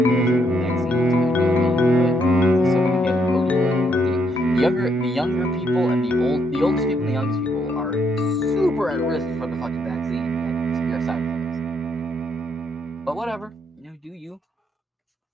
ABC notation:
X:1
M:5/4
L:1/8
Q:1/4=134
K:Em
V:1 name="Marimba"
B, F2 B, F B, F B, F2 | C F2 B, F C A C F2 | B, F2 B, F B, F B, F2 | D A2 D A D A D A2 |
[EGBe]8- [EGBe]2- | [EGBe]8- [EGBe]2 |]
V:2 name="French horn" clef=bass
E,8- E,2 | F,8- F,2 | z8 z2 | z8 z2 |
z8 z2 | z8 z2 |]
V:3 name="Cello" clef=bass
B,,2 F,,2 B,,2 F,,2 B,,2 | F,,2 C,2 F,,2 C,2 F,,2 | E,,2 B,,2 E,,2 B,,2 E,,2 | D,,2 A,,2 D,,2 A,,2 D,,2 |
E,,8- E,,2- | E,,8- E,,2 |]